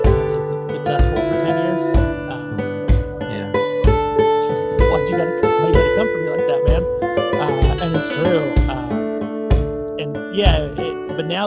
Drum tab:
BD |o--o--o--o--|o--o--o--o--|o--o--o--o--|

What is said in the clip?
band isn't successful for 10 years. Um, I like, yeah why'd you gotta why you gotta come for me like that man uh and it's true uh and yeah it, but now